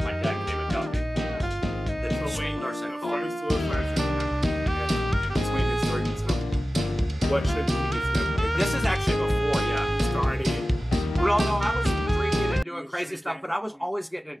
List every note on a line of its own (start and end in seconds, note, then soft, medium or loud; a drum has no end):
0.00 0.25 D#4 medium
0.00 0.19 D#4 medium
0.00 0.19 G4 medium
0.00 0.19 A#4 medium
0.00 kick medium
0.00 closed hi-hat medium
0.11 0.23 F2 medium
0.22 0.43 G2 medium
0.22 0.50 D#3 medium
0.22 0.51 G3 medium
0.22 0.51 A#3 medium
0.22 0.51 D#4 medium
0.22 0.43 F4 medium
0.22 0.72 G4 loud
0.22 0.43 G#4 medium
0.22 0.43 C5 medium
0.22 snare loud
0.22 closed hi-hat medium
0.47 0.67 D#2 medium
0.47 0.91 D#4 medium
0.47 0.91 G4 medium
0.47 0.91 A#4 medium
0.47 closed hi-hat medium
0.68 0.96 D#3 medium
0.68 0.90 D#3 medium
0.68 0.97 G3 medium
0.68 0.97 A#3 medium
0.68 0.97 D4 medium
0.68 0.88 F4 medium
0.68 kick medium
0.68 snare medium
0.68 closed hi-hat medium
0.81 closed hi-hat soft
0.87 0.95 D4 medium
0.94 1.33 A#1 medium
0.94 1.40 D#4 loud
0.94 kick medium
0.94 closed hi-hat medium
1.15 1.43 D#3 medium
1.15 1.44 G3 medium
1.15 1.44 A#3 medium
1.15 1.50 A#3 loud
1.15 1.44 D#4 medium
1.15 1.50 D#4 medium
1.15 1.50 G4 loud
1.15 snare loud
1.15 closed hi-hat medium
1.40 1.60 G1 medium
1.40 1.90 F4 loud
1.40 kick medium
1.40 closed hi-hat medium
1.51 closed hi-hat medium
1.62 1.93 G#1 medium
1.62 1.90 D#3 medium
1.62 1.90 G#3 medium
1.62 1.91 C4 medium
1.62 1.91 D#4 medium
1.62 kick loud
1.62 snare loud
1.62 closed hi-hat medium
1.86 2.37 D#4 medium
1.86 kick medium
1.86 closed hi-hat medium
1.98 2.08 A#1 medium
2.09 2.30 C2 medium
2.09 2.37 D#3 medium
2.09 2.37 G#3 medium
2.09 2.37 C4 medium
2.09 2.38 D#4 medium
2.09 snare loud
2.09 closed hi-hat medium
2.34 2.54 G#1 medium
2.34 3.05 D4 medium
2.34 snare soft
2.34 closed hi-hat medium
2.56 2.84 F3 medium
2.56 2.84 A#3 medium
2.56 2.84 D4 medium
2.56 2.85 F4 medium
3.02 3.30 F3 medium
3.02 3.30 A#3 medium
3.02 3.31 D4 medium
3.02 3.31 F4 medium
3.02 3.54 F4 medium
3.50 3.70 D#2 loud
3.50 3.77 D#3 medium
3.50 3.77 G3 medium
3.50 3.78 A#3 medium
3.50 3.78 D#4 medium
3.50 3.97 D#4 medium
3.50 3.78 G4 loud
3.50 kick loud
3.50 snare loud
3.50 crash loud
3.50 tambourine medium
3.73 3.93 D2 loud
3.73 kick loud
3.73 ride medium
3.95 4.26 C2 medium
3.95 4.23 D#3 medium
3.95 4.23 G3 medium
3.95 4.24 A#3 medium
3.95 4.46 D4 medium
3.95 4.24 D#4 medium
3.95 4.24 G4 medium
3.95 snare loud
3.95 ride medium
3.95 tambourine medium
4.20 ride medium
4.31 4.41 C2 loud
4.42 4.63 D2 loud
4.42 4.70 D#3 medium
4.42 4.70 G3 medium
4.42 4.71 A#3 medium
4.42 4.69 D#4 medium
4.42 4.71 D#4 medium
4.42 4.71 G4 medium
4.42 kick medium
4.42 snare loud
4.42 ride medium
4.42 tambourine medium
4.66 4.86 D#2 loud
4.66 5.14 G4 loud
4.66 kick medium
4.66 ride medium
4.89 5.09 A#1 loud
4.89 5.16 D#3 medium
4.89 5.17 G3 medium
4.89 5.17 A#3 medium
4.89 5.17 D#4 medium
4.89 5.17 G4 medium
4.89 snare loud
4.89 ride medium
4.89 tambourine loud
5.13 5.33 G1 medium
5.13 5.29 A#4 loud
5.13 kick loud
5.13 ride medium
5.23 ride soft
5.30 5.37 G4 medium
5.35 5.56 G#1 loud
5.35 5.63 D#3 loud
5.35 5.63 G#3 medium
5.35 5.63 C4 medium
5.35 5.63 D#4 loud
5.35 6.29 G#4 loud
5.35 5.64 G#4 loud
5.35 kick loud
5.35 snare loud
5.35 ride medium
5.35 tambourine medium
5.59 5.79 A#1 medium
5.59 kick loud
5.59 ride medium
5.82 6.12 G#1 loud
5.82 6.10 D#3 medium
5.82 6.10 G#3 medium
5.82 6.10 C4 medium
5.82 6.10 D#4 medium
5.82 6.10 G#4 medium
5.82 snare loud
5.82 ride medium
5.82 tambourine loud
6.05 snare soft
6.05 ride medium
6.18 6.28 G#1 loud
6.28 6.49 A#1 loud
6.28 6.55 D3 medium
6.28 6.56 F3 medium
6.28 6.56 A#3 medium
6.28 6.56 D4 medium
6.28 6.56 F4 loud
6.28 kick loud
6.28 snare loud
6.28 ride medium
6.28 tambourine medium
6.41 ride soft
6.53 6.72 C2 loud
6.53 kick medium
6.53 ride medium
6.75 6.95 G1 loud
6.75 7.02 D3 medium
6.75 7.02 F3 medium
6.75 7.03 A#3 medium
6.75 7.02 D4 medium
6.75 7.03 F4 loud
6.75 snare loud
6.75 ride medium
6.75 tambourine loud
6.99 7.19 D2 medium
6.99 kick loud
6.99 ride medium
7.10 ride soft
7.21 7.41 D#2 loud
7.21 7.49 D#3 loud
7.21 7.49 G3 loud
7.21 7.49 A#3 loud
7.21 7.49 D#4 loud
7.21 7.50 G4 loud
7.21 kick loud
7.21 snare loud
7.21 ride medium
7.21 tambourine medium
7.45 7.64 D2 loud
7.45 7.71 F4 medium
7.45 kick medium
7.45 ride medium
7.67 7.98 C2 loud
7.67 7.95 D#3 medium
7.67 7.95 G3 medium
7.67 7.96 A#3 medium
7.67 7.96 D#4 medium
7.67 7.96 F4 medium
7.67 7.93 G4 loud
7.67 snare loud
7.67 ride medium
7.67 tambourine medium
7.92 8.37 A#4 loud
7.92 snare soft
7.92 ride medium
8.03 8.13 C2 medium
8.14 8.35 D2 medium
8.14 8.41 D#3 medium
8.14 8.42 G3 medium
8.14 8.42 A#3 medium
8.14 8.42 D#4 medium
8.14 8.42 G4 medium
8.14 kick medium
8.14 snare loud
8.14 ride medium
8.14 tambourine medium
8.26 ride soft
8.38 8.57 D#2 loud
8.38 8.87 A#4 loud
8.38 kick medium
8.38 ride medium
8.60 8.81 A#1 loud
8.60 8.87 D#3 medium
8.60 8.88 G3 medium
8.60 8.88 A#3 medium
8.60 8.88 D#4 medium
8.60 8.89 G4 medium
8.60 snare loud
8.60 ride medium
8.60 tambourine loud
8.84 9.04 G1 medium
8.84 9.10 G4 loud
8.84 kick loud
8.84 ride medium
8.95 ride soft
9.07 9.27 G#1 loud
9.07 9.34 D#3 loud
9.07 9.35 G#3 loud
9.07 9.35 C4 medium
9.07 9.35 D#4 medium
9.07 10.70 G#4 loud
9.07 9.35 G#4 loud
9.07 kick loud
9.07 snare loud
9.07 ride medium
9.07 tambourine medium
9.30 9.50 A#1 loud
9.30 kick loud
9.30 ride medium
9.53 9.84 G#1 loud
9.53 9.80 D#3 medium
9.53 9.81 G#3 medium
9.53 9.81 C4 medium
9.53 9.81 D#4 medium
9.53 9.81 G#4 medium
9.53 snare loud
9.53 ride medium
9.53 tambourine medium
9.77 ride medium
9.88 9.98 G#1 medium
9.99 10.20 A#1 loud
9.99 10.27 D3 medium
9.99 10.27 F3 medium
9.99 10.27 A#3 medium
9.99 10.28 D4 medium
9.99 10.28 F4 loud
9.99 kick medium
9.99 snare loud
9.99 ride medium
9.99 tambourine medium
10.11 ride soft
10.23 10.43 C2 medium
10.23 kick medium
10.23 ride medium
10.45 10.56 A#1 medium
10.45 10.74 D3 medium
10.45 10.74 F3 medium
10.45 10.74 A#3 medium
10.45 10.74 D4 medium
10.45 10.74 F4 loud
10.45 snare loud
10.45 ride medium
10.45 tambourine loud
10.69 10.79 C2 medium
10.69 kick loud
10.69 ride medium
10.81 10.91 A#1 medium
10.91 11.12 D#2 loud
10.91 11.19 D#3 loud
10.91 11.19 G3 loud
10.91 11.20 A#3 loud
10.91 11.20 D#4 loud
10.91 11.20 G4 loud
10.91 kick loud
10.91 snare loud
10.91 ride medium
10.91 tambourine medium
11.15 11.35 D2 medium
11.15 11.38 F4 medium
11.15 kick loud
11.15 ride medium
11.38 11.69 C2 loud
11.38 11.66 D#3 medium
11.38 11.66 G3 medium
11.38 11.67 A#3 medium
11.38 11.67 D#4 medium
11.38 11.50 G4 medium
11.38 11.67 G4 medium
11.38 snare loud
11.38 ride medium
11.38 tambourine medium
11.60 11.86 A#4 loud
11.60 snare soft
11.60 ride medium
11.74 11.84 C2 loud
11.85 12.06 D2 medium
11.85 12.12 D#3 medium
11.85 12.13 G3 medium
11.85 12.13 A#3 medium
11.85 12.13 D#4 medium
11.85 12.08 G4 medium
11.85 12.13 G4 medium
11.85 kick medium
11.85 snare loud
11.85 ride medium
11.85 tambourine medium
11.97 ride soft
12.07 12.29 D#2 loud
12.07 12.54 G#4 loud
12.07 kick medium
12.07 ride medium
12.32 12.62 A#1 loud
12.32 12.59 D#3 medium
12.32 12.60 G3 medium
12.32 12.60 A#3 medium
12.32 12.60 D#4 medium
12.32 12.60 G4 medium
12.32 snare loud
12.32 ride medium
12.32 tambourine loud
12.52 12.62 C5 loud
12.52 kick loud
12.52 ride medium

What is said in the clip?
My dad came and got me the So school wait, nurse had the called first suicide attempt happened at, in between the story you telling. What, what triggered you to get to that point? this is actually before yeah you started. no no i was drinking and doing crazy stuff but i was always getting in